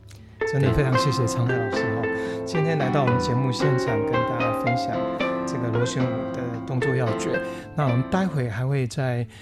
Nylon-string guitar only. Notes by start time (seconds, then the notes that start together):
0.65 D3 F3 C4 E4
0.92 F3 C4 E4
1.72 A2 F3 C4 E4
2.80 E3 G3 D4 F#4
3.60 C#4 G4 C5
3.86 D#3
4.13 C#4 G4 C5
4.39 C#4 G4 C5
4.93 D3 F3 C4 E4
5.19 F3 C4 E4
5.99 A2 F3 C4 E4
7.06 D3 F3 C4 E4
7.87 F3 C4 E4
8.13 A2
8.66 F3 C4 E4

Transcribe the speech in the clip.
真的非常谢谢常泰老师哈，今天来到我们节目现场跟大家分享这个螺旋舞的动作要诀。那我们待会还会再